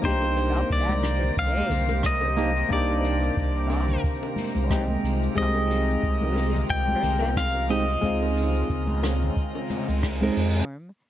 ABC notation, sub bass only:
X:1
M:4/4
L:1/16
Q:"Swing 16ths" 1/4=90
K:Cm
V:1 name="Sub bass" clef=bass
C,,4 C,,4 C,, z C,,6 | C,,4 C,,4 z3 C,,3 C,, z | C,,4 C,,4 C,, z C,,6 | _D,,4 D,,4 z3 D,,3 F,, z |]